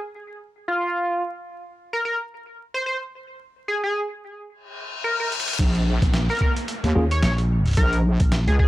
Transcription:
0.68 1.23 F4 medium
1.93 2.00 A#4 medium
2.05 2.15 A#4 medium
2.74 2.82 C5 medium
2.86 2.96 C5 medium
3.68 3.81 G#4 medium
3.84 4.00 G#4 medium
4.50 reverse cymbal medium
5.04 5.14 A#4 medium
5.20 5.27 A#4 medium
5.32 closed hi-hat medium
5.40 closed hi-hat medium
5.48 closed hi-hat medium
5.53 closed hi-hat medium
5.59 6.00 A#1 medium
5.59 kick loud
5.59 closed hi-hat medium
5.59 crash loud
5.59 downlifter medium
5.75 closed hi-hat soft
6.02 6.27 A#1 loud
6.02 kick loud
6.02 closed hi-hat medium
6.14 snare loud
6.14 closed hi-hat medium
6.29 6.37 A#4 medium
6.29 closed hi-hat soft
6.31 closed hi-hat soft
6.35 closed hi-hat soft
6.37 closed hi-hat soft
6.39 6.51 A#4 medium
6.39 kick loud
6.39 closed hi-hat soft
6.57 closed hi-hat medium
6.68 closed hi-hat medium
6.84 6.94 D#2 loud
6.84 snare medium
6.84 closed hi-hat soft
6.95 7.21 D#2 medium
6.95 7.04 A#3 medium
6.95 7.04 C#4 medium
6.95 7.04 F4 medium
6.95 7.04 G#4 loud
7.11 7.19 C#5 medium
7.11 closed hi-hat medium
7.22 7.76 A#1 loud
7.22 7.33 C#5 medium
7.22 snare loud
7.22 closed hi-hat medium
7.38 closed hi-hat soft
7.66 closed hi-hat soft
7.68 closed hi-hat soft
7.71 closed hi-hat soft
7.73 closed hi-hat soft
7.75 closed hi-hat soft
7.77 8.18 A#1 medium
7.77 7.96 A#4 medium
7.77 kick loud
7.77 closed hi-hat medium
7.93 closed hi-hat soft
8.20 8.45 A#1 medium
8.20 kick loud
8.20 closed hi-hat medium
8.32 snare loud
8.32 closed hi-hat medium
8.47 8.68 C#2 medium
8.47 8.55 G#4 medium
8.47 closed hi-hat soft
8.59 8.68 G#4 medium
8.59 kick loud

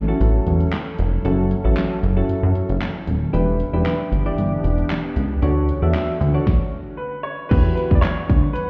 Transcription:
0.00 0.14 A1 medium
0.00 3.30 F#3 medium
0.00 3.30 C#4 medium
0.00 3.30 E4 medium
0.00 3.30 A4 medium
0.08 0.67 C#4 medium
0.08 0.67 E4 medium
0.08 0.67 F#4 medium
0.08 0.67 A4 medium
0.20 0.40 A1 loud
0.20 closed hi-hat medium
0.47 0.66 E1 medium
0.47 closed hi-hat medium
0.60 closed hi-hat medium
0.73 snare medium
0.73 clap loud
0.73 closed hi-hat medium
0.99 1.18 F1 medium
0.99 closed hi-hat medium
1.25 1.55 F#1 loud
1.25 1.47 C#4 medium
1.25 1.47 E4 medium
1.25 1.47 F#4 medium
1.25 1.47 A4 medium
1.25 closed hi-hat medium
1.51 closed hi-hat medium
1.64 1.74 A1 medium
1.64 1.94 C#4 medium
1.64 1.94 E4 medium
1.64 1.94 F#4 medium
1.64 1.94 A4 medium
1.77 snare medium
1.77 clap loud
1.77 closed hi-hat medium
2.03 2.23 F#1 medium
2.03 closed hi-hat medium
2.17 2.76 C#4 medium
2.17 2.76 E4 medium
2.17 2.76 F#4 medium
2.17 2.76 A4 loud
2.29 2.35 F#2 soft
2.29 closed hi-hat medium
2.43 2.52 F#2 loud
2.55 closed hi-hat medium
2.69 2.78 F#1 medium
2.69 closed hi-hat medium
2.82 snare medium
2.82 clap loud
2.82 closed hi-hat medium
3.07 3.27 D#1 medium
3.07 closed hi-hat medium
3.33 3.64 E1 loud
3.33 5.40 E3 medium
3.33 5.40 B3 medium
3.33 3.56 D4 medium
3.33 5.40 D4 medium
3.33 3.56 E4 medium
3.33 3.56 G4 medium
3.33 5.40 G4 medium
3.33 3.56 B4 loud
3.33 closed hi-hat medium
3.60 closed hi-hat medium
3.73 3.83 E1 loud
3.73 4.03 D4 medium
3.73 4.03 E4 medium
3.73 4.03 G4 medium
3.73 4.03 B4 medium
3.86 snare medium
3.86 clap loud
3.86 closed hi-hat medium
4.12 4.31 G1 medium
4.12 closed hi-hat medium
4.26 4.85 D4 medium
4.26 4.85 E4 medium
4.26 4.85 G4 medium
4.26 4.85 D5 medium
4.38 4.58 G1 medium
4.38 closed hi-hat medium
4.64 4.84 E1 medium
4.64 closed hi-hat medium
4.78 closed hi-hat soft
4.90 snare medium
4.90 clap loud
4.90 closed hi-hat medium
5.16 5.36 C#2 medium
5.16 closed hi-hat medium
5.42 5.72 D2 loud
5.42 6.46 D3 medium
5.42 6.46 A3 medium
5.42 6.46 C#4 medium
5.42 5.65 D4 medium
5.42 5.65 F#4 medium
5.42 6.46 F#4 medium
5.42 5.65 A4 medium
5.42 5.65 C#5 loud
5.42 closed hi-hat medium
5.69 closed hi-hat medium
5.82 5.91 E2 medium
5.82 6.12 D4 medium
5.82 6.12 F#4 medium
5.82 6.12 A4 medium
5.82 6.12 E5 medium
5.95 snare medium
5.95 clap loud
5.95 closed hi-hat medium
6.21 6.40 D2 loud
6.21 closed hi-hat medium
6.34 6.47 D4 medium
6.34 6.47 F#4 medium
6.34 6.47 A4 medium
6.34 6.47 C#5 medium
6.47 kick loud
6.47 snare medium
6.97 7.25 B4 medium
7.23 7.51 C#5 medium
7.49 7.71 E2 loud
7.49 8.69 E3 medium
7.49 8.69 G3 medium
7.49 8.69 B3 medium
7.49 8.10 E4 medium
7.49 8.11 F#4 medium
7.49 8.11 G4 medium
7.49 7.74 B4 medium
7.49 8.11 B4 medium
7.49 8.69 F#5 medium
7.49 kick loud
7.49 closed hi-hat medium
7.49 crash loud
7.75 7.80 B4 medium
7.75 closed hi-hat medium
7.91 8.00 E2 medium
7.91 kick medium
7.95 8.02 D5 medium
8.01 8.51 C#5 medium
8.01 snare medium
8.01 clap loud
8.01 clap medium
8.01 closed hi-hat medium
8.30 8.49 D2 medium
8.30 kick loud
8.30 closed hi-hat medium
8.53 8.69 B4 medium
8.53 closed hi-hat medium

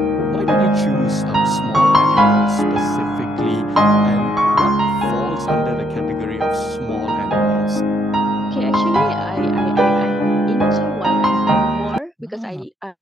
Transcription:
0.00 0.51 D#1 medium
0.00 0.52 D#2 medium
0.00 0.18 D#3 soft
0.00 0.19 A#3 soft
0.00 0.19 D#4 soft
0.00 0.45 A#4 medium
0.00 0.45 D#5 medium
0.00 0.52 G5 medium
0.18 0.46 D#3 soft
0.18 0.46 A#3 soft
0.18 0.47 D#4 soft
0.48 0.91 G#1 medium
0.48 0.92 G#2 medium
0.48 1.31 C5 medium
0.48 1.31 D#5 medium
0.48 1.35 G#5 medium
0.94 1.73 D#3 soft
0.94 1.73 C4 soft
0.94 1.73 D#4 medium
1.34 1.76 A#5 loud
1.75 2.13 D#3 medium
1.75 2.13 C4 soft
1.75 2.13 D#4 medium
1.75 1.96 C#6 loud
1.95 2.16 C6 loud
2.17 2.56 G#1 medium
2.17 2.56 G#2 medium
2.17 2.73 F5 medium
2.17 2.73 G#5 medium
2.17 2.76 B5 loud
2.58 3.33 F3 medium
2.58 3.33 D4 medium
2.58 3.33 G#4 medium
2.76 2.96 G#5 medium
3.37 3.73 F3 medium
3.37 3.74 D4 medium
3.37 3.74 G#4 medium
3.76 4.16 G#1 medium
3.76 4.16 G#2 medium
3.76 4.33 D#5 medium
3.76 4.34 G#5 medium
3.76 4.37 C6 loud
4.18 4.55 G#3 medium
4.18 4.56 D#4 soft
4.18 4.56 G#4 medium
4.37 4.58 C#6 medium
4.57 5.01 C#2 medium
4.57 4.80 C6 loud
4.79 5.02 A#5 medium
5.01 5.45 A#3 soft
5.01 5.45 C#4 soft
5.01 5.46 F4 soft
5.01 5.49 G#5 medium
5.48 5.95 D#1 soft
5.48 5.95 D#2 medium
5.48 6.38 A#4 medium
5.48 6.38 D#5 medium
5.48 6.39 G5 medium
5.96 6.83 A#3 soft
5.96 6.84 D#4 soft
6.41 7.06 A#4 medium
6.41 7.06 D#5 medium
6.41 7.09 G5 medium
6.88 7.29 A#3 soft
6.88 7.29 D#4 soft
7.08 7.31 A#5 medium
7.31 7.73 G#1 medium
7.31 7.73 G#2 medium
7.31 8.12 C5 medium
7.31 8.12 D#5 medium
7.31 8.15 G#5 medium
7.75 8.53 G#3 soft
7.75 8.54 C4 soft
7.75 8.54 D#4 soft
8.14 8.76 A#5 medium
8.57 8.94 G#3 soft
8.57 8.94 C4 soft
8.57 8.94 D#4 soft
8.74 8.96 C6 medium
8.94 9.35 G#1 medium
8.94 9.36 G#2 medium
8.94 9.53 F5 medium
8.94 9.53 G#5 medium
8.94 9.56 B5 medium
9.37 10.15 G#3 soft
9.37 10.15 D4 soft
9.37 10.15 F4 medium
9.58 9.78 G#5 medium
9.77 10.57 B4 medium
9.77 10.57 D5 medium
9.77 10.60 G5 loud
10.20 10.58 G#3 soft
10.20 10.58 D4 soft
10.20 10.58 F4 soft
10.60 11.02 G#1 medium
10.60 11.02 G#2 medium
10.60 11.01 C5 medium
10.60 11.01 D#5 medium
10.60 11.03 G#5 medium
11.04 11.45 G#3 soft
11.04 11.46 C4 soft
11.04 11.46 D#4 medium
11.04 11.26 A#5 medium
11.24 11.47 C6 medium
11.47 11.93 D#2 medium
11.47 11.91 D#5 medium
11.47 11.91 G5 medium
11.47 11.94 A#5 medium
11.94 11.98 G5 medium

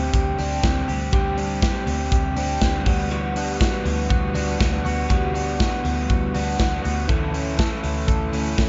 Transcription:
0.00 0.38 D3 medium
0.00 0.41 G3 medium
0.00 1.12 G3 medium
0.00 0.39 C4 medium
0.00 0.62 C4 medium
0.00 0.37 D4 soft
0.00 0.38 G4 medium
0.13 0.34 D2 medium
0.13 0.88 G4 medium
0.13 kick loud
0.13 closed hi-hat medium
0.38 0.59 D2 medium
0.38 0.63 G3 soft
0.38 0.64 C4 medium
0.38 1.36 D4 medium
0.38 0.63 G4 medium
0.38 open hi-hat medium
0.63 0.84 D2 medium
0.63 0.88 D3 medium
0.63 0.89 G3 medium
0.63 0.88 C4 medium
0.63 0.87 G4 medium
0.63 kick loud
0.63 snare medium
0.63 closed hi-hat medium
0.88 1.09 D2 medium
0.88 1.13 G3 soft
0.88 1.13 C4 soft
0.88 1.13 G4 medium
0.88 open hi-hat medium
1.12 1.72 D2 medium
1.12 1.38 D3 medium
1.12 1.38 G3 medium
1.12 1.38 C4 medium
1.12 1.37 G4 medium
1.12 kick loud
1.12 closed hi-hat medium
1.37 1.62 G3 soft
1.37 1.63 C4 soft
1.37 2.35 D4 soft
1.37 1.63 G4 medium
1.37 open hi-hat medium
1.62 2.37 D3 medium
1.62 2.39 G3 medium
1.62 2.37 C4 medium
1.62 2.36 G4 medium
1.62 kick loud
1.62 snare loud
1.62 closed hi-hat medium
1.86 2.07 D2 medium
1.86 2.60 C4 medium
1.86 open hi-hat medium
2.12 2.32 D2 medium
2.12 3.12 G4 medium
2.12 kick loud
2.12 closed hi-hat medium
2.36 2.57 D2 medium
2.36 2.61 G3 soft
2.36 2.62 C4 soft
2.36 2.91 D4 medium
2.36 2.61 G4 medium
2.36 open hi-hat medium
2.61 2.82 D2 medium
2.61 2.87 D3 medium
2.61 2.87 G3 medium
2.61 2.87 C4 medium
2.61 2.85 G4 medium
2.61 kick medium
2.61 snare medium
2.61 closed hi-hat medium
2.85 3.58 D2 medium
2.85 3.10 G3 soft
2.85 3.10 B3 soft
2.85 3.11 F#4 soft
2.85 kick medium
2.85 open hi-hat medium
3.10 3.36 D3 medium
3.10 3.36 E3 medium
3.10 3.36 G3 medium
3.10 3.36 B3 medium
3.10 3.34 F#4 medium
3.10 closed hi-hat medium
3.36 3.59 G3 soft
3.36 3.60 B3 soft
3.36 4.33 D4 medium
3.36 3.61 F#4 medium
3.36 open hi-hat medium
3.60 4.36 E3 medium
3.60 4.35 G3 medium
3.60 4.34 B3 medium
3.60 4.32 F#4 medium
3.60 kick loud
3.60 snare loud
3.60 closed hi-hat medium
3.85 4.06 D2 medium
3.85 4.58 B3 medium
3.85 open hi-hat medium
4.10 4.31 D2 medium
4.10 4.84 F#4 medium
4.10 kick loud
4.10 closed hi-hat medium
4.33 4.55 D2 medium
4.33 4.58 G3 soft
4.33 4.59 B3 medium
4.33 5.33 D4 medium
4.33 4.59 F#4 medium
4.33 open hi-hat medium
4.58 4.81 D2 medium
4.58 4.84 E3 medium
4.58 4.85 G3 medium
4.58 4.84 B3 medium
4.58 4.82 F#4 medium
4.58 kick loud
4.58 snare medium
4.58 closed hi-hat medium
4.84 5.05 D2 medium
4.84 5.09 G3 soft
4.84 5.09 B3 soft
4.84 5.09 F#4 soft
4.84 open hi-hat medium
5.09 5.69 D2 medium
5.09 5.35 D3 medium
5.09 5.35 E3 medium
5.09 5.35 G3 medium
5.09 5.35 B3 medium
5.09 5.33 F#4 medium
5.09 kick medium
5.09 closed hi-hat medium
5.35 5.59 G3 soft
5.35 5.60 B3 soft
5.35 6.33 D4 medium
5.35 5.60 F#4 soft
5.35 open hi-hat medium
5.59 6.37 E3 medium
5.59 6.34 G3 medium
5.59 6.34 B3 medium
5.59 6.33 F#4 medium
5.59 kick loud
5.59 snare loud
5.59 closed hi-hat medium
5.84 6.05 D2 medium
5.84 6.58 B3 medium
5.84 open hi-hat medium
6.09 6.30 D2 medium
6.09 6.83 F#4 medium
6.09 kick medium
6.09 closed hi-hat medium
6.34 6.55 D2 medium
6.34 6.58 G3 soft
6.34 6.58 B3 medium
6.34 7.14 D4 soft
6.34 6.59 F#4 medium
6.34 open hi-hat medium
6.57 6.80 D2 medium
6.57 6.83 E3 medium
6.57 6.84 G3 medium
6.57 6.83 B3 medium
6.57 6.81 F#4 medium
6.57 kick loud
6.57 snare medium
6.57 closed hi-hat medium
6.82 7.05 D2 medium
6.82 7.08 G3 soft
6.82 7.09 B3 soft
6.82 7.08 F#4 soft
6.82 open hi-hat medium
7.07 7.68 D2 medium
7.07 7.33 D3 medium
7.07 7.33 E3 medium
7.07 7.33 A3 medium
7.07 7.32 C#4 medium
7.07 7.31 E4 medium
7.07 7.57 A4 medium
7.07 kick loud
7.07 closed hi-hat medium
7.32 7.56 A3 soft
7.32 7.57 C#4 medium
7.32 7.58 E4 medium
7.32 open hi-hat medium
7.57 8.32 E3 medium
7.57 8.33 A3 medium
7.57 8.32 C#4 medium
7.57 8.31 E4 medium
7.57 8.06 A4 medium
7.57 kick loud
7.57 snare loud
7.57 closed hi-hat medium
7.83 8.04 D2 medium
7.83 8.57 A3 medium
7.83 open hi-hat medium
8.07 8.28 D2 medium
8.07 8.69 A4 medium
8.07 kick medium
8.07 closed hi-hat medium
8.32 8.53 D2 medium
8.32 8.58 A3 soft
8.32 8.58 C#4 medium
8.32 8.57 E4 medium
8.32 open hi-hat medium
8.57 8.69 D2 medium
8.57 8.69 E3 medium
8.57 8.69 A3 medium
8.57 8.69 C#4 medium
8.57 8.69 E4 medium
8.57 kick medium
8.57 snare medium
8.57 closed hi-hat medium

